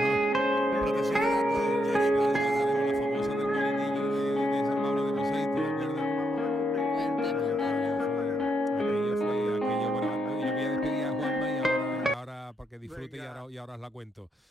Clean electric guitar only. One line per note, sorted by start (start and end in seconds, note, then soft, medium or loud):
0.00 2.33 A#2 medium
0.00 0.71 G#3 medium
0.00 0.32 C#4 medium
0.33 1.12 C#4 medium
0.72 1.52 G#3 medium
1.13 1.94 C#4 medium
1.53 3.13 G#3 medium
1.94 2.75 C#4 medium
2.34 5.57 A#2 medium
2.75 3.54 C#4 medium
3.15 3.95 G#3 medium
3.55 4.36 C#4 medium
3.96 4.76 G#3 medium
4.36 5.17 C#4 medium
4.77 5.66 G#3 medium
5.17 5.97 C#4 soft
5.57 9.07 D#3 medium
5.97 6.76 C#4 medium
6.38 7.17 A#3 medium
6.78 7.57 C#4 medium
7.18 7.98 A#3 medium
7.59 8.39 C#4 medium
8.00 8.79 A#3 medium
8.40 8.89 C#4 medium
8.80 12.06 G#3 medium
9.21 10.01 D#4 medium
9.62 10.41 C4 medium
10.02 10.81 D#4 medium
10.42 11.22 C4 medium
10.83 11.62 D#4 medium
11.23 12.13 C4 medium
11.63 12.12 D#4 medium
12.03 12.14 A#2 medium